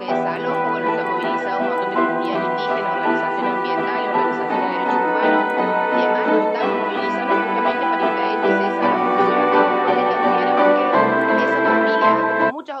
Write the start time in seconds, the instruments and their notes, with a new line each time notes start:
Already playing: grand piano B3 D4 G4
0.08 double bass section E2, grand piano E2 G4 E5 G5, bassoon B3, viola section B3, clarinet E4, violin section G4 E5, oboe B4, cello section B4, flute G5
0.27 grand piano B2
0.45 double bass section E2, grand piano B3, viola section B3, violin section G4 E5
0.66 grand piano E4
0.84 double bass section E2, viola section B3, french horn section B3 E4, grand piano G4 A4 A5, violin section G4 E5, trumpet B4
1.05 grand piano B4
1.22 double bass section E2, viola section B3, bassoon B3, clarinet E4, violin section G4 E5, oboe B4, grand piano B4 E5 G5 B5, flute G5
1.42 grand piano G5
1.59 double bass section E2, viola section B3, violin section G4 E5, grand piano E5
1.78 grand piano G5
1.95 double bass section E2, viola section B3, french horn section B3 E4, violin section G4 E5, trumpet B4, grand piano C5 E5 C6
2.14 grand piano G5
2.31 double bass section E2, viola section B3, bassoon B3, clarinet E4, cello section G4, violin section G4 E5, grand piano B4 E5 G5 B5, oboe B4, flute G5
2.52 grand piano G5
2.68 double bass section E2, viola section B3, violin section G4 E5, grand piano E5
2.88 grand piano G5
3.04 double bass section E2, french horn section B3 E4, viola section B3, violin section G4 E5, grand piano A4 E5 A5, trumpet B4
3.23 grand piano G5
3.41 double bass section E2, viola section B3, bassoon B3, clarinet E4, cello section G4, violin section G4 E5, grand piano B4 G5 B5, oboe B4, flute G5
3.59 grand piano G4
3.77 double bass section E2, viola section B3, grand piano E4, violin section G4 E5
3.95 grand piano B3
4.12 double bass section E2, grand piano B2 A4 F#5 A5, french horn section B3 E4, viola section B3, violin section G4 E5, trumpet B4
4.31 grand piano B3
4.48 grand piano F#2, double bass section F#2, viola section B3, bassoon B3, clarinet D#4, cello section F#4, violin section A4 D#5, oboe B4, flute A5
4.67 grand piano F#3
4.85 double bass section F#2, grand piano B3, viola section B3, cello section A4, violin section A4 D#5
5.03 grand piano D#4
5.21 double bass section F#2, french horn section A3 D#4, viola section B3, grand piano G4 A4 G5, violin section A4 D#5, trumpet B4, cello section B4
5.39 grand piano B4
5.57 double bass section F#2, viola section B3, bassoon B3, clarinet D#4, grand piano F#4 D#5 F#5, violin section A4 D#5, cello section A4, oboe B4, flute A5
5.74 grand piano A5
5.91 double bass section F#2, viola section B3, violin section A4 D#5, grand piano D#5
6.08 grand piano A5
6.24 double bass section F#2, french horn section A3 D#4, viola section B3, violin section A4 D#5, trumpet B4, grand piano D#5
6.43 grand piano A5
6.60 double bass section G2, grand piano G2, viola section B3, bassoon B3, clarinet E4, violin section G4 E5, cello section B4, oboe B4, flute B5
6.79 grand piano G3
6.95 double bass section G2, viola section B3, grand piano B3, violin section G4 E5, cello section G4
7.14 grand piano E4
7.28 double bass section G2, french horn section G3 E4, viola section B3, violin section G4 E5, grand piano G4, cello section A4, trumpet B4
7.48 grand piano B4
7.64 double bass section G2, viola section B3, violin section G4 E5, cello section B4, grand piano E5
7.83 grand piano G5
8.01 double bass section G2, viola section B3, violin section G4 E5, cello section A4, grand piano E5
8.23 grand piano G5
8.42 double bass section G2, french horn section G3 E4, viola section B3, cello section G4, violin section G4 E5, trumpet B4, grand piano E5
8.63 grand piano G5
8.81 double bass section B1, grand piano B1 B4 G5 B5, viola section B3, bassoon B3, clarinet D4, cello section F#4, violin section G4 D5, oboe D5, flute G5
9.02 grand piano B2
9.17 double bass section B1, viola section B3, grand piano B3, violin section G4 D5
9.36 grand piano D4
9.51 double bass section B1, french horn section G3 D4, viola section B3, violin section G4 D5, grand piano G4 A4 A5, trumpet B4
9.71 grand piano B4
9.86 double bass section B1, viola section B3, bassoon B3, clarinet D4, violin section G4 D5, grand piano G4 D5 G5, oboe D5, flute G5
10.06 grand piano G5
10.22 double bass section B1, viola section B3, violin section G4 D5, grand piano D5
10.42 grand piano G5
10.57 double bass section B1, french horn section G3 D4, viola section B3, violin section G4 D5, trumpet B4, grand piano D5 D6
10.77 grand piano G5
10.92 double bass section C2, grand piano C2 C5 A5 C6, viola section A3, bassoon A3, violin section E4 C5, cello section E4, clarinet E4, oboe C5, flute A5
11.11 grand piano C3
11.28 double bass section C2, grand piano A3, viola section A3, violin section E4 C5
11.47 grand piano E4
11.64 double bass section C2, french horn section A3 C4, viola section A3, violin section E4 C5, trumpet A4, grand piano A4 B4 B5
11.84 grand piano E4
12.01 double bass section C2, bassoon A3, viola section A3, violin section E4 C5, cello section E4, clarinet E4, grand piano C5 E5 A5 C6, oboe C5, flute A5
12.22 grand piano A5
12.39 double bass section C2, viola section A3, violin section E4 C5, grand piano E5